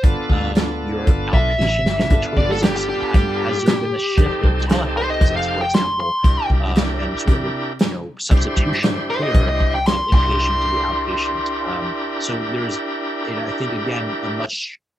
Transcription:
<<
  \new Staff \with { instrumentName = "Lead electric guitar" } { \time 4/4 \key c \mixolydian \tempo 4 = 116 r2 r8 e''4.~ | e''8 d''16 a'16 g'16 g'16 g'2~ g'8~ | g'8 r4 c''16 ees''8 f''8 g''16 c'''8 c'''8~ | c'''8 r2. r8 |
r4. c''16 ees''8 ees''8 g''16 c'''8 c'''8~ | c'''1~ | c'''1 | }
  \new Staff \with { instrumentName = "Tonewheel organ" } { \time 4/4 \key c \mixolydian <b d' f' a'>4 <b d' f' a'>2 r4 | <b d' f' a'>4 <b d' f' a'>2 r4 | <c' ees' g' a'>4 <c' ees' g' a'>2 r4 | <d' e' g' bes'>4 <d' e' g' bes'>2 r4 |
<d' e' g' c''>4 <d' e' g' c''>2 r8 <d' e' g' bes'>8~ | <d' e' g' bes'>1~ | <d' e' g' bes'>1 | }
  \new Staff \with { instrumentName = "Fingered electric bass" } { \clef bass \time 4/4 \key c \mixolydian g,,16 r16 d,4. g,,8 b,,8 a,,8 g,,8 | g,,16 r16 g,,4~ g,,16 r16 g,2 | f,,16 r16 c,4. f,,2 | c,16 r16 c,4~ c,16 r16 c2 |
c,16 r16 g,4. c,4. c,8~ | c,1~ | c,1 | }
  \new DrumStaff \with { instrumentName = "Drums" } \drummode { \time 4/4 <hh bd>8 bd8 <hh sn>4 <hh bd>8 bd8 sn8 sn16 sn16 | <hh bd>8 bd16 sn16 <hh sn>4 <hh bd>4 <hh sn>4 | <hh bd>8 bd16 sn16 <hh sn>4 <hh bd>4 <hh sn>4 | <hh bd>8 bd8 <hh sn>4 <hh bd>4 <hh sn>4 |
<hh bd>8 bd16 sn16 <hh sn>4 <hh bd>8 bd8 <hh sn>8 <cymc bd>8 | r4 r4 r4 r4 | r4 r4 r4 r4 | }
>>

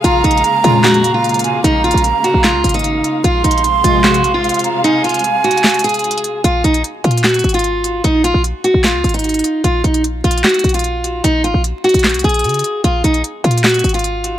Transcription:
<<
  \new Staff \with { instrumentName = "Flute" } { \time 4/4 \key bes \minor \tempo 4 = 150 bes''2.~ bes''8 aes''8 | bes''2. r4 | c'''2.~ c'''8 bes''8 | aes''1 |
r1 | r1 | r1 | r1 |
r1 | }
  \new Staff \with { instrumentName = "Steel-string acoustic guitar" } { \time 4/4 \key bes \minor f'8 ees'8 r8 f'8 ges'8. f'4~ f'16 | ees'8 f'8 r8 ges'8 f'8. ees'4~ ees'16 | f'8 ees'8 r8 f'8 ges'8. f'4~ f'16 | ees'8 f'8 r8 ges'4 aes'4. |
f'8 ees'8 r8 f'8 ges'8. f'4~ f'16 | ees'8 f'8 r8 ges'8 f'8. ees'4~ ees'16 | f'8 ees'8 r8 f'8 ges'8. f'4~ f'16 | ees'8 f'8 r8 ges'4 aes'4. |
f'8 ees'8 r8 f'8 ges'8. f'4~ f'16 | }
  \new Staff \with { instrumentName = "String section" } { \clef bass \time 4/4 \key bes \minor <des aes bes f''>1~ | <des aes bes f''>1 | <c aes f''>1~ | <c aes f''>1 |
r1 | r1 | r1 | r1 |
r1 | }
  \new Staff \with { instrumentName = "Analog polysynth" } { \clef bass \time 4/4 \key bes \minor r4. <f, des aes>4 r4. | r1 | r4. <f, c aes>4 r4. | r1 |
r1 | r1 | r1 | r1 |
r1 | }
  \new Staff \with { instrumentName = "808-style bass" } { \clef bass \time 4/4 \key bes \minor bes,,8 bes,,8 r8 bes,2~ bes,8 | bes,,8. bes,,8 r8 bes,,8 des,16 aes,,4 r8 | bes,,8 bes,,4 bes,,4.~ bes,,16 r8. | r1 |
bes,,8 bes,,8 r8 bes,4 aes,,4. | bes,,8. bes,,8 r8 bes,,8 des,16 aes,,4 r8 | bes,,8 bes,,4 bes,,8 r8 bes,,4. | bes,,8 aes,,16 bes,,8 r8 bes,,8 c,16 bes,,8 des8 r8 |
bes,,8 bes,,8 r8 bes,4 aes,,4. | }
  \new DrumStaff \with { instrumentName = "Drums" } \drummode { \time 4/4 \tuplet 3/2 { hh16 r16 r16 hh16 hh16 hh16 } hh8 hh8 <hc hh sn>16 hh16 hh8 hh32 hh32 hh32 hh32 hh8 | \tuplet 3/2 { hh16 r16 r16 hh16 hh16 hh16 } hh8 hh8 <hc hh sn>8 hh32 hh32 hh32 hh32 hh8 hh8 | \tuplet 3/2 { hh16 r16 r16 hh16 hh16 hh16 } hh8 hh8 <hc hh sn>16 hh16 hh8 hh32 hh32 hh32 hh32 hh8 | hh8 hh32 hh32 hh32 hh32 \tuplet 3/2 { hh16 r16 r16 hh16 hh16 hh16 } <hc hh sn>32 hh32 hh32 hh32 hh32 hh32 hh32 hh32 \tuplet 3/2 { hh16 hh16 hh16 hh16 r16 r16 } |
hh8 hh16 hh16 \tuplet 3/2 { hh16 r16 r16 hh16 hh16 hh16 } <hc hh sn>32 hh32 hh32 hh32 hh32 hh32 hh32 hh32 hh8 hh8 | hh8 hh8 hh8 hh8 <hc hh sn>8 hh32 hh32 hh32 hh32 hh32 hh32 hh32 hh32 hh8 | hh8 hh16 hh16 \tuplet 3/2 { hh16 r16 r16 hh16 hh16 hh16 } <hc hh sn>32 hh32 hh32 hh32 hh32 hh32 hh32 hh32 hh8 hh8 | hh8 hh8 hh8 hh32 hh32 hh32 hh32 <hc hh sn>32 hh32 hh32 hh32 hh32 hh32 hh32 hh32 hh32 hh32 hh32 hh32 hh8 |
hh8 hh16 hh16 \tuplet 3/2 { hh16 r16 r16 hh16 hh16 hh16 } <hc hh sn>32 hh32 hh32 hh32 hh32 hh32 hh32 hh32 hh8 hh8 | }
>>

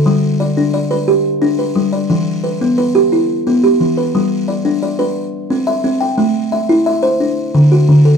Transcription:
<<
  \new Staff \with { instrumentName = "Kalimba" } { \time 12/8 \key g \major \tempo 4. = 118 a'8 r8 d''4 d''4 g'4. b'4 d''8~ | d''8 r8 b'4 b'4 e'4. g'4 b'8~ | b'8 r8 d''4 d''4. r4 e''4 g''8~ | g''8 r8 e''4 e''4 d'4. fis'4 a'8 | }
  \new Staff \with { instrumentName = "Kalimba" } { \time 12/8 \key g \major g4 r8 d'4 b'4 r8 d'4 g4 | e4 r8 b4 g'4 r8 b4 e4 | g4 r8 d'4 b'8 r4 c'4 c'4 | a4 r8 e'4 c''8 r4 d4 d4 | }
>>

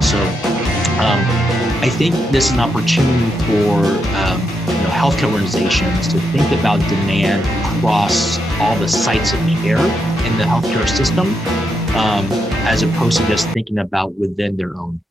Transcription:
<<
  \new Staff \with { instrumentName = "Distorted electric guitar" } { \clef bass \time 4/4 \key d \major \tempo 4 = 142 <d a d'>8 r4 <f c' f'>4 <c' g' c''>8 <f c' f'>8 <g d' g'>8 | <a, e a>8 <a, e>8 r8 <c g c'>8 <a, e>8 <a, e>8 <e b e'>8 <a, e>8 | <a, e a>8 <a, e>8 r8 <c g c'>8 <a, e>8 <a, e>8 <e b e'>8 <a, e>8 | <a, e a>8 <a, e>8 r8 <c g c'>8 <a, e>8 <a, e>8 <e b e'>8 <a, e>8 |
<a, e a>8 <a, e>8 r8 <c g c'>8 <a, e>8 <a, e>8 <e b e'>4 | <a, e a>8 <a, e>8 r8 <c g c'>8 <a, e>8 <a, e>8 <e b e'>8 <a, e>8 | <a, e a>8 <a, e>8 r8 <c g c'>8 <a, e>8 <a, e>8 <e b e'>8 <a, e>8 | <a, e a>8 <a, e>8 r8 <c g c'>8 <a, e>8 <a, e>8 <e b e'>8 <a, e>8 | }
  \new Staff \with { instrumentName = "Distorted electric guitar" } { \clef bass \time 4/4 \key d \major <d a d'>8 r4 <f c' f'>4 <c' g' c''>8 <f c' f'>8 <g d' g'>8 | <a, e a>8 <a, e>8 r8 <c g c'>8 <a, e>8 <a, e>8 <e b e'>8 <a, e>8 | <a, e a>8 <a, e>8 r8 <c g c'>8 <a, e>8 <a, e>8 <e b e'>8 <a, e>8 | <a, e a>8 <a, e>8 r8 <c g c'>8 <a, e>8 <a, e>8 <e b e'>8 <a, e>8 |
<a, e a>8 <a, e>8 r8 <c g c'>8 <a, e>8 <a, e>8 <e b e'>4 | <a, e a>8 <a, e>8 r8 <c g c'>8 <a, e>8 <a, e>8 <e b e'>8 <a, e>8 | <a, e a>8 <a, e>8 r8 <c g c'>8 <a, e>8 <a, e>8 <e b e'>8 <a, e>8 | <a, e a>8 <a, e>8 r8 <c g c'>8 <a, e>8 <a, e>8 <e b e'>8 <a, e>8 | }
  \new Staff \with { instrumentName = "Distorted electric guitar" } { \clef bass \time 4/4 \key d \major <d a d'>8 r4 <f c' f'>4 <c' g' c''>8 <f c' f'>8 <g d' g'>8 | r1 | r1 | r1 |
r1 | <a, e a>8 <a, e>8 r8 <c g c'>8 <a, e>8 <a, e>8 <e b e'>8 <a, e>8 | <a, e a>8 <a, e>8 r8 <c g c'>8 <a, e>8 <a, e>8 <e b e'>8 <a, e>8 | <a, e a>8 <a, e>8 r8 <c g c'>8 <a, e>8 <a, e>8 <e b e'>8 <a, e>8 | }
  \new Staff \with { instrumentName = "Picked electric bass" } { \clef bass \time 4/4 \key d \major d,8 r4 f,4 c8 f,8 g,8 | a,,8 a,,8 r8 c,8 a,,8 a,,8 e,8 a,,8 | a,,8 a,,8 r8 c,8 a,,8 a,,8 e,8 a,,8 | a,,8 a,,8 r8 c,8 a,,8 a,,8 e,8 a,,8 |
a,,8 a,,8 r8 c,8 a,,8 a,,8 e,4 | a,,8 a,,8 r8 c,8 a,,8 a,,8 e,8 a,,8 | a,,8 a,,8 r8 c,8 a,,8 a,,8 e,8 a,,8 | a,,8 a,,8 r8 c,8 a,,8 a,,8 e,8 a,,8 | }
  \new DrumStaff \with { instrumentName = "Drums" } \drummode { \time 4/4 <cymc bd>8 cymc8 <cymc sn>8 <cymc bd>8 tommh8 toml16 toml16 sn8 sn16 sn16 | <hho bd>8 hho8 <hho sn>8 <hho bd>8 <hho bd>8 hho8 <hho sn>8 hho8 | <hho bd>8 hho8 <hho sn>8 <hho bd>8 <hho bd>8 hho8 <hho sn>8 hho8 | <hho bd>8 hho8 <hho sn>8 <hho bd>8 <hho bd>8 hho8 <hho sn>8 hho8 |
<hho bd>8 hho8 <hho sn>8 <hho bd>8 <hho bd>8 hho8 <hho sn>8 hho8 | <hho bd>8 hho8 <hho sn>8 <hho bd>8 <hho bd>8 hho8 <hho sn>8 hho8 | <hho bd>8 hho8 <hho sn>8 <hho bd>8 <hho bd>8 hho8 <hho sn>8 hho8 | <hho bd>8 hho8 <hho sn>8 <hho bd>8 <hho bd>8 hho8 <hho sn>8 hho8 | }
>>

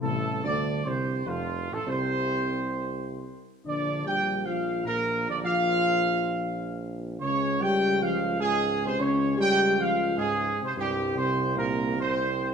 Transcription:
<<
  \new Staff \with { instrumentName = "Trumpet section" } { \time 3/4 \key bes \lydian \tempo 4 = 101 \tuplet 3/2 { a'4 d''8~ d''8 c''4 } f'8. a'16 | c''2~ c''8 r8 | \tuplet 3/2 { d''4 g''8~ g''8 f''4 } bes'8. d''16 | f''2~ f''8 r8 |
\tuplet 3/2 { des''4 g''8~ g''8 f''4 } aes'8. c''16 | \tuplet 3/2 { des''4 g''8~ g''8 f''4 } aes'8. c''16 | \tuplet 3/2 { g'4 c''8~ c''8 bes'4 } c''4 | }
  \new Staff \with { instrumentName = "French horn section" } { \time 3/4 \key bes \lydian \tuplet 3/2 { a4 d'8~ d'8 c'4 } f8. a16 | c'2~ c'8 r8 | \tuplet 3/2 { d'4 g'8~ g'8 f'4 } bes8. d'16 | f'2~ f'8 r8 |
\tuplet 3/2 { des'4 g'8~ g'8 f'4 } aes8. c'16 | \tuplet 3/2 { des'4 g'8~ g'8 f'4 } aes8. c'16 | \tuplet 3/2 { g4 c'8~ c'8 bes4 } c'4 | }
  \new Staff \with { instrumentName = "Trombone section" } { \clef bass \time 3/4 \key bes \lydian \tuplet 3/2 { a,4 d8~ d8 c4 } f,8. a,16 | c2~ c8 r8 | \tuplet 3/2 { d4 g8~ g8 f4 } bes,8. d16 | f2~ f8 r8 |
\tuplet 3/2 { des4 g8~ g8 f4 } aes,8. c16 | \tuplet 3/2 { des4 g8~ g8 f4 } aes,8. c16 | \tuplet 3/2 { g,4 c8~ c8 bes,4 } c4 | }
  \new Staff \with { instrumentName = "Tuba" } { \clef bass \time 3/4 \key bes \lydian \tuplet 3/2 { a,,4 d,8~ d,8 c,4 } f,,8. a,,16 | c,2~ c,8 r8 | bes,,2.~ | bes,,2. |
des,2.~ | des,2. | c,2. | }
>>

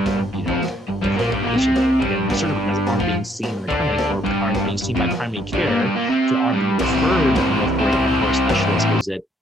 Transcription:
<<
  \new Staff \with { instrumentName = "Overdriven electric guitar" } { \clef bass \time 4/4 \key c \lydian \tempo 4 = 107 <g, g>16 g,16 g,16 <f, f>16 r8 g,16 <g, g>16 <bes, bes>16 <g, g>16 <bes, bes>16 <c c'>8. <g, g>8 | <g, g>4~ <g, g>16 <f f'>16 r4 <d d'>8. g,16 <g, g>8~ | <g, g>16 g,16 g,16 <f, f>16 r8 g,16 <g, g>16 <bes, bes>16 <g, g>16 <bes, bes>16 <c c'>8. <g, g>8 | <c e g c' e' c''>16 <g c' e' c''>16 <g c' e' c''>8 <c e g c' e' c''>16 <g c' e' c''>8 <g c' e' c''>8 <g c' e' c''>16 <g c' e' c''>8 <c e g c' e' c''>8 <g c' e' c''>16 <g c' e' c''>16 | }
  \new Staff \with { instrumentName = "Fingered electric bass" } { \clef bass \time 4/4 \key c \lydian g,,16 g,,16 g,,16 f,,16 r8 g,,16 g,,16 bes,,16 g,,16 bes,,16 c,8. g,,8 | g,,4~ g,,16 f,16 r4 d,8. g,,16 g,,8~ | g,,16 g,,16 g,,16 f,,16 r8 g,,16 g,,16 r2 | c,8 c,8 g,,8 c,8 c,8 c,8 g,8 a,8 | }
  \new DrumStaff \with { instrumentName = "Drums" } \drummode { \time 4/4 <hho bd sn>8. bd16 <hho sn>8. bd16 <hho sn>16 bd8. <hho sn>8 bd8 | <hho bd sn>4 <hho sn>16 bd8. <hho sn>8 bd8 <hho sn>8 bd8 | <hho bd sn>8. bd16 <hho sn>8. bd16 r4 r4 | <cymc bd>4 <hho bd sn>4 <hho bd>4 <hho bd sn>4 | }
>>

